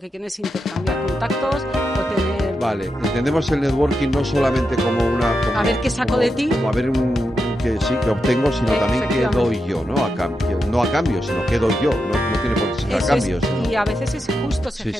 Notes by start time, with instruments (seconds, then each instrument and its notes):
0.44 snare
0.55 snare
0.66 snare
0.76 mid tom
0.87 upright bass D#2, upright piano D#3 C4 D#4 G4, saxophone section G3 D#4 C5, tonewheel organ A#3 C4 D#4 G4, kick, closed hi-hat
1.08 upright bass A#1, kick, closed hi-hat
1.19 saxophone section G3 D#4 A#4
1.30 saxophone section G3 D#4 C5, upright piano C4 D#4 G4, clean electric guitar G4 C5 D#5, snare, closed hi-hat
1.42 muted upright bass stroke
1.52 upright bass G#1, upright piano C4 D#4 G4, kick, closed hi-hat
1.73 upright bass D#2, upright piano C4 D#4 G4, saxophone section C4 A#4 D#5, kick, closed hi-hat
1.95 kick, closed hi-hat
2.07 upright bass F2
2.17 upright bass D#2, upright piano C4 D#4 A#4, clean electric guitar G4 C5 D#5, snare, closed hi-hat
2.39 upright bass F2, tonewheel organ G#3 C4 D#4 F4, upright piano D#4 F4 G#4, kick, closed hi-hat
2.61 closed hi-hat
2.83 upright bass C2, closed hi-hat
3.04 upright bass G1, upright piano D#4 F4 A#4, clean electric guitar F4 G#4 D#5, snare, closed hi-hat
3.26 upright bass F1, upright piano D#4 F4 G4, closed hi-hat
3.48 upright bass C2, upright piano A#4 G5, kick, closed hi-hat
3.69 upright piano G#4 F5, kick, closed hi-hat
3.81 upright bass D2
3.91 upright bass C2, upright piano D#4 C5, clean electric guitar F4 G#4 D#5, snare, closed hi-hat
4.13 upright bass G1, upright piano G2 F4 G4 A#4, tonewheel organ G3 A#3 D4, kick, closed hi-hat
4.24 snare
4.35 saxophone section G3 F4 C5, closed hi-hat
4.56 upright bass D2, kick, closed hi-hat
4.68 saxophone section G3 F4 A#4
4.77 upright bass G2, saxophone section G3 F4 C5, upright piano F4 G4 A#4, clean electric guitar F4 A#4 D5, snare, closed hi-hat
4.99 upright bass D2, upright piano F4 G4 A#4, kick, closed hi-hat
5.21 upright bass A#1, saxophone section A#3 G4 D5, upright piano F4 G4 A#4, kick, closed hi-hat
5.43 kick, snare, closed hi-hat
5.55 upright bass C2
5.64 upright bass A#1, upright piano F4 G4 A#4, clean electric guitar F4 A#4 D5, snare, closed hi-hat
5.87 upright bass B1, kick, closed hi-hat
6.07 upright bass C2, upright piano C3 D#4 A#4 C5, tonewheel organ C4 D#4, kick, closed hi-hat
6.30 upright bass G1, closed hi-hat
6.51 upright bass C3, upright piano D#4 A#4 C5, clean electric guitar G4 A#4 D#5, snare, closed hi-hat
6.73 upright bass G1, upright piano D#4 A#4 C5, kick, closed hi-hat
6.94 upright bass A#1, upright piano D#4 A#4 C5, kick, closed hi-hat
7.16 upright piano A#4 G5, kick, closed hi-hat
7.28 upright bass G#1
7.37 upright bass A#1, clean electric guitar G4 A#4 D#5, upright piano F5, snare, closed hi-hat
7.59 upright bass D2, upright piano G4 D#5, kick, closed hi-hat
7.81 upright bass D#2, upright piano D#3 D#4 G4 C5, saxophone section G3 D#4 C5, tonewheel organ A#3, kick, closed hi-hat
8.02 upright bass A#1, kick, closed hi-hat
8.14 saxophone section G3 D#4 A#4
8.24 upright bass D#3, saxophone section G3 D#4 C5, upright piano D#4 G4 C5, clean electric guitar G4 C5 D#5, snare, closed hi-hat
8.46 upright bass A#1, upright piano D#4 G4 C5, kick, closed hi-hat
8.67 upright bass C2, saxophone section C4 A#4 D#5, upright piano D#4 G4 C5, kick, closed hi-hat
8.89 kick, closed hi-hat
9.00 upright bass A#1
9.10 upright bass C2, upright piano D#4 G4 C5, clean electric guitar G4 C5 D#5, snare, closed hi-hat
9.32 upright bass F2, tonewheel organ F3 G#3 D#4, upright piano D#4 F4 G4, kick, closed hi-hat
9.39 upright piano G#4
9.43 snare
9.54 closed hi-hat
9.75 upright bass C2, closed hi-hat
9.96 upright bass F3, upright piano D#4 F4 G#4, clean electric guitar F4 G#4 D#5, snare, closed hi-hat
10.19 upright bass C2, upright piano D#4 F4 G#4, closed hi-hat
10.40 upright bass D#2, upright piano D#4 F4 G#4, kick, closed hi-hat
10.62 kick, closed hi-hat
10.73 upright bass F2
10.83 upright bass D#2, upright piano D#4 F4 G#4, clean electric guitar F4 G#4 D#5, snare, closed hi-hat
11.05 upright bass G1, upright piano G2 F4 G4 A4, tonewheel organ G3 A#3 D4, kick, closed hi-hat
11.12 upright piano A#4
11.27 saxophone section G3 F4 C5, closed hi-hat
11.48 upright bass D2, kick, closed hi-hat
11.60 saxophone section G3 F4 A#4
11.70 saxophone section G3 F4 C5, clean electric guitar F4 A#4 D5, upright piano F4 G4 A#4, snare, closed hi-hat
11.91 upright bass G1, upright piano F4 G4 A#4, kick, closed hi-hat
12.13 upright bass F1, saxophone section A#3 G4 D5, upright piano F4 G4 A#4, kick, closed hi-hat
12.35 kick, snare, closed hi-hat
12.46 upright bass C2
12.56 upright bass D2, clean electric guitar F4 A#4 D5, upright piano F4 G4 A#4, snare, closed hi-hat
12.78 upright bass B1, kick, closed hi-hat
12.89 snare
13.00 upright bass C2, upright piano C3 D#4 A#4 C5, tonewheel organ D#3 A#3 C4, kick, closed hi-hat
13.22 upright bass G1, closed hi-hat
13.43 upright bass C3, upright piano D#4 A#4 C5, clean electric guitar G4 A#4 D#5, snare, closed hi-hat
13.65 upright bass G1, upright piano D#4 A#4 C5, kick, closed hi-hat
13.86 upright bass A#1, upright piano D#4 A#4 C5, kick, closed hi-hat
14.07 kick, closed hi-hat
14.19 upright bass G#1
14.29 upright bass A#1, clean electric guitar G4 A#4 D#5, upright piano F5, snare, closed hi-hat
14.51 upright bass D2, upright piano G4 D#5, kick, closed hi-hat
14.62 snare